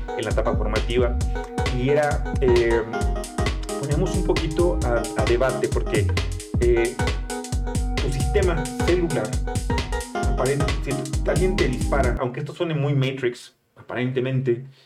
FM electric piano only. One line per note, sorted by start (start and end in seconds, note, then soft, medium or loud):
0.08 0.18 B3 medium
0.08 0.18 G#4 medium
0.08 0.18 A#4 medium
0.08 0.18 F#5 medium
0.45 0.51 B3 medium
0.45 0.51 G#4 medium
0.45 0.51 A#4 medium
0.45 0.51 F#5 medium
1.35 1.41 B3 medium
1.35 1.41 G#4 medium
1.35 1.41 A#4 medium
1.35 1.41 F#5 medium
1.58 1.63 B3 medium
1.58 1.63 G#4 medium
1.58 1.63 A#4 medium
1.58 1.63 F#5 loud
1.88 1.98 B3 medium
1.88 1.98 G#4 medium
1.88 1.98 A#4 medium
1.88 1.98 F#5 medium
2.25 2.31 B3 medium
2.25 2.31 G#4 medium
2.25 2.31 A#4 medium
2.25 2.31 F#5 medium
2.48 2.57 B3 medium
2.48 2.57 G#4 medium
2.48 2.57 A#4 medium
2.48 2.57 A#5 medium
2.70 2.76 B3 loud
2.70 2.76 G#4 medium
2.70 2.76 A#4 medium
2.70 2.76 A#5 loud
2.93 3.12 G#3 medium
2.93 3.12 F4 medium
2.93 3.12 G4 medium
2.93 3.12 F5 loud
3.16 3.21 G#3 medium
3.16 3.21 F4 medium
3.16 3.21 G4 medium
3.16 3.21 D#5 medium
3.38 3.44 G#3 medium
3.38 3.44 F4 medium
3.38 3.44 G4 medium
3.38 3.44 D#5 loud
3.69 3.79 G#3 medium
3.69 3.79 F4 medium
3.69 3.79 G4 medium
3.69 3.79 D#5 medium
4.06 4.11 G#3 medium
4.06 4.11 F4 medium
4.06 4.11 G4 medium
4.06 4.11 D#5 medium
4.96 5.02 G#3 medium
4.96 5.02 F4 medium
4.96 5.02 G4 medium
4.96 5.02 D#5 medium
5.19 5.24 G#3 medium
5.19 5.24 F4 medium
5.19 5.24 G4 medium
5.19 5.24 D#5 loud
5.49 5.59 G#3 medium
5.49 5.59 F4 medium
5.49 5.59 G4 medium
5.49 5.59 D#5 medium
5.86 5.92 G#3 medium
5.86 5.92 F4 medium
5.86 5.92 G4 medium
5.86 5.92 D#5 medium
6.76 6.82 B3 medium
6.76 6.82 G#4 medium
6.76 6.82 A#4 medium
6.76 6.82 F#5 medium
6.99 7.05 B3 medium
6.99 7.05 G#4 medium
6.99 7.05 A#4 medium
6.99 7.05 F#5 loud
7.30 7.39 B3 medium
7.30 7.39 G#4 medium
7.30 7.39 A#4 medium
7.30 7.39 F#5 medium
7.67 7.72 B3 medium
7.67 7.72 G#4 medium
7.67 7.72 A#4 medium
7.67 7.72 F#5 medium
8.57 8.62 B3 medium
8.57 8.62 G#4 medium
8.57 8.62 A#4 medium
8.57 8.62 F#5 medium
8.80 8.85 B3 medium
8.80 8.85 G#4 medium
8.80 8.85 A#4 medium
8.80 8.85 F#5 loud
9.10 9.20 B3 medium
9.10 9.20 G#4 medium
9.10 9.20 A#4 medium
9.10 9.20 F#5 medium
9.47 9.53 B3 medium
9.47 9.53 G#4 medium
9.47 9.53 A#4 medium
9.47 9.53 F#5 medium
9.70 9.79 B3 medium
9.70 9.79 G#4 medium
9.70 9.79 A#4 medium
9.70 9.79 A#5 medium
9.92 9.98 B3 loud
9.92 9.98 G#4 medium
9.92 9.98 A#4 medium
9.92 9.98 A#5 loud
10.15 10.34 G#3 medium
10.15 10.34 F4 medium
10.15 10.34 G4 medium
10.15 10.34 F5 loud
10.38 10.43 G#3 medium
10.38 10.43 F4 medium
10.38 10.43 G4 medium
10.38 10.43 D#5 medium
10.60 10.65 G#3 medium
10.60 10.66 F4 medium
10.60 10.66 G4 medium
10.60 10.65 D#5 loud
10.91 11.00 G#3 medium
10.91 11.00 F4 medium
10.91 11.00 G4 medium
10.91 11.00 D#5 medium
11.28 11.33 G#3 medium
11.28 11.33 F4 medium
11.28 11.33 G4 medium
11.28 11.33 D#5 medium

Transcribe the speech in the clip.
en la etapa formativa, y era, eh, poníamos un poquito a, a debate porque eh, tu sistema celular, aparente, si alguien te dispara, aunque esto suene muy Matrix, aparentemente,